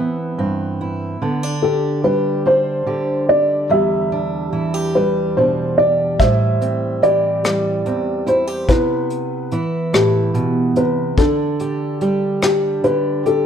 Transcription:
Already playing: steel-string acoustic guitar E3 B3 C4 E4
0.38 steel-string acoustic guitar G2 C4
0.81 steel-string acoustic guitar E4
1.22 steel-string acoustic guitar D3 B3
1.43 steel-string acoustic guitar D4
1.62 steel-string acoustic guitar G4, felt piano A4
2.03 steel-string acoustic guitar G3 G4, felt piano B4
2.45 steel-string acoustic guitar D4, felt piano C5
2.86 steel-string acoustic guitar D3 G4
3.29 steel-string acoustic guitar G4, felt piano D5
3.69 steel-string acoustic guitar E2 G3, felt piano G4 E5
4.12 steel-string acoustic guitar D4
4.53 steel-string acoustic guitar E3 E4
4.74 steel-string acoustic guitar G4
4.95 steel-string acoustic guitar G3, felt piano B4
5.37 steel-string acoustic guitar B2 D4, felt piano C5
5.78 steel-string acoustic guitar G4, felt piano D5
6.19 steel-string acoustic guitar A2 G3, felt piano C5 E5, kick, closed hi-hat
6.61 steel-string acoustic guitar C4, closed hi-hat
7.02 steel-string acoustic guitar E3 G4, felt piano G4 D5, closed hi-hat
7.44 steel-string acoustic guitar G3, cross-stick, closed hi-hat
7.86 steel-string acoustic guitar E2 C4, closed hi-hat
8.26 steel-string acoustic guitar E4, felt piano C5, closed hi-hat
8.47 steel-string acoustic guitar G4
8.68 steel-string acoustic guitar C3 B3, felt piano E4 B4, kick, closed hi-hat
9.10 closed hi-hat
9.51 steel-string acoustic guitar E3 E4, closed hi-hat
9.93 steel-string acoustic guitar A2, felt piano G4, cross-stick, closed hi-hat
10.34 steel-string acoustic guitar B2, closed hi-hat
10.76 steel-string acoustic guitar C3, felt piano B4, closed hi-hat
11.18 steel-string acoustic guitar D3 D4, felt piano D4 A4, kick, closed hi-hat
11.60 steel-string acoustic guitar G4, closed hi-hat
12.01 steel-string acoustic guitar G3 G4, closed hi-hat
12.42 steel-string acoustic guitar D4, felt piano G4, cross-stick, closed hi-hat
12.84 steel-string acoustic guitar D3 G4, felt piano B4, closed hi-hat
13.26 steel-string acoustic guitar G4, felt piano A4, closed hi-hat

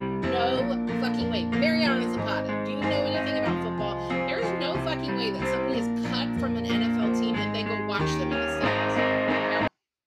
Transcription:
Already playing: fingered electric bass C2, clean electric guitar C3 G3, steel-string acoustic guitar G3 C4 E4 G4
0.22 fingered electric bass F2, steel-string acoustic guitar C3 G3 C4 E4 G4
0.55 fingered electric bass A#1, clean electric guitar A#2, steel-string acoustic guitar F3 A#3 D4 A#4
0.87 steel-string acoustic guitar A#2 D3 F3 A#3 D4 A#4
1.20 fingered electric bass F2, steel-string acoustic guitar F3 A#3 D4 A#4
1.52 steel-string acoustic guitar A#2 D3 F3 A#3 D4 A#4
1.86 steel-string acoustic guitar F3 A#3 D4 A#4
2.16 fingered electric bass G#1, clean electric guitar G#2, steel-string acoustic guitar G#3 C4 D#4 G#4
2.49 clean electric guitar G#3
2.81 fingered electric bass G1, steel-string acoustic guitar D#3 G#3 C4 D#4 G#4
3.14 steel-string acoustic guitar G#3 C4 D#4 G#4
3.45 fingered electric bass F1, steel-string acoustic guitar F2 C3 F3 G#3 F4 G#4
3.78 fingered electric bass C2, steel-string acoustic guitar F3 G#3 F4 G#4
4.09 steel-string acoustic guitar F2 C3 F3 G#3 F4 G#4, clean electric guitar C4
4.42 steel-string acoustic guitar F3 G#3 F4 G#4
4.74 fingered electric bass C2, clean electric guitar C3, steel-string acoustic guitar G3 C4 E4 G4
5.08 clean electric guitar G3
5.39 fingered electric bass C2, steel-string acoustic guitar C3 G3 C4 E4 G4
5.72 fingered electric bass A#1, clean electric guitar A#2, steel-string acoustic guitar A#3 D4 A#4
6.03 steel-string acoustic guitar A#2 F3 A#3 D4 A#4
6.36 fingered electric bass F2, steel-string acoustic guitar A#3 D4 A#4
6.69 steel-string acoustic guitar A#2 F3 A#3 D4 A#4
7.01 clean electric guitar F3, steel-string acoustic guitar A#3 D4 A#4
7.33 fingered electric bass G#1, steel-string acoustic guitar G#3 C4 D#4 G#4
7.66 clean electric guitar G#3
7.98 fingered electric bass D#2, steel-string acoustic guitar D#3 A#3 C#4 G4
8.32 steel-string acoustic guitar A#3 C#4 G4
8.60 fingered electric bass G#1, string section C4 D#4 G#4 A#4, grand piano G#4 A#4 C5 D#5
8.64 steel-string acoustic guitar G#3 C4 D#4 A#4
8.96 clean electric guitar G#3, steel-string acoustic guitar C4 D#4 A#4
9.25 grand piano G#4 A#4 C5 D#5
9.30 steel-string acoustic guitar G#3 C4 D#4 A#4
9.59 fingered electric bass G#1, clean electric guitar G#3, steel-string acoustic guitar D#4 A#4
9.63 steel-string acoustic guitar C4

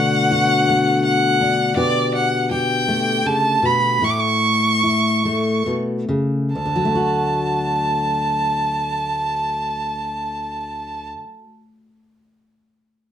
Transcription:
Already playing: steel-string acoustic guitar B2 D3 A3 D4 F#4, fiddle F#5
0.31 steel-string acoustic guitar F#4
0.69 steel-string acoustic guitar A3
1.05 fiddle F#5
1.41 steel-string acoustic guitar D4
1.76 steel-string acoustic guitar B2 G4, fiddle D5
2.15 fiddle F#5
2.51 steel-string acoustic guitar G4, fiddle G5
2.88 steel-string acoustic guitar A3
3.26 steel-string acoustic guitar C#3, fiddle A5
3.62 steel-string acoustic guitar B2, fiddle B5
4.02 steel-string acoustic guitar A2 E4, fiddle C#6
4.10 fiddle D6
4.20 fiddle C#6
4.83 steel-string acoustic guitar E4
5.25 steel-string acoustic guitar A3
5.66 steel-string acoustic guitar B2
6.09 steel-string acoustic guitar C#3
6.54 steel-string acoustic guitar D2, fiddle A5
6.66 steel-string acoustic guitar D3
6.76 steel-string acoustic guitar F#3
6.85 steel-string acoustic guitar A3
6.95 steel-string acoustic guitar F#4

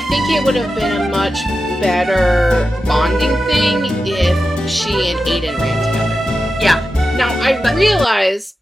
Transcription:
Already playing: accordion C6
0.10 upright bass G1, steel-string acoustic guitar D3 F3 B3 D4 G4, accordion B5
0.32 steel-string acoustic guitar B3 D4 G4
0.45 steel-string acoustic guitar D3 F3 B3 D4 G4
0.61 accordion D#5
0.67 accordion E5
0.78 upright bass D2, steel-string acoustic guitar D3 F3 B3 D4 G4, accordion F5
1.01 accordion G5
1.13 steel-string acoustic guitar D3 F3 B3 D4 G4
1.34 accordion A5
1.46 upright bass D2, steel-string acoustic guitar D3 A3 C4 F#4
1.50 steel-string acoustic guitar A4
1.68 steel-string acoustic guitar C4 F#4 A4
1.83 steel-string acoustic guitar D3 A3 C4 F#4 A4
2.03 accordion F#5
2.15 upright bass A1, steel-string acoustic guitar D3 A3 C4 F#4 A4
2.50 steel-string acoustic guitar D3 A3 C4 F#4 A4, accordion B4
2.72 accordion C5
2.83 upright bass B1, steel-string acoustic guitar B2 G3 A3 D#4 A4, accordion B4
3.06 steel-string acoustic guitar A3 D#4 A4
3.20 steel-string acoustic guitar B2 G3 A3 D#4 A4
3.52 upright bass G2, steel-string acoustic guitar B2 G3 A3 D#4 A4
3.89 steel-string acoustic guitar B2 G3 A3 D#4 A4
4.10 accordion D#5
4.21 upright bass E2, steel-string acoustic guitar E3 B3 D4 G4, accordion D5
4.43 steel-string acoustic guitar B3 D4 G4
4.57 steel-string acoustic guitar E3 B3 D4 G4
4.79 accordion A4
4.89 upright bass B1, steel-string acoustic guitar E3 B3 D4 G4, accordion B4
5.12 accordion C5
5.25 steel-string acoustic guitar E3 B3 D4 G4, accordion D5
5.47 accordion E5
5.58 upright bass A1, steel-string acoustic guitar C#3 E3 A3 C#4 G4
5.80 steel-string acoustic guitar A3 C#4 G4
5.93 steel-string acoustic guitar C#3 E3 A3 C#4 G4
6.26 upright bass E1, steel-string acoustic guitar C#3 E3 A3 C#4 G4
6.61 steel-string acoustic guitar C#3 E3 A3 C#4 G4
6.94 upright bass D2, steel-string acoustic guitar D3 A3 C4 F#4 A4, accordion F#5
7.15 steel-string acoustic guitar C4 F#4 A4
7.29 steel-string acoustic guitar D3 A3 C4 F#4 A4
7.51 accordion E5
7.63 upright bass A1, steel-string acoustic guitar D3 A3 C4 F#4 A4, accordion D5
7.86 accordion D5
7.99 steel-string acoustic guitar D3 A3 C4 F#4 A4

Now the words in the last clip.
think it would have been a much better bonding thing if she and Aiden ran together. yeah, Now I realize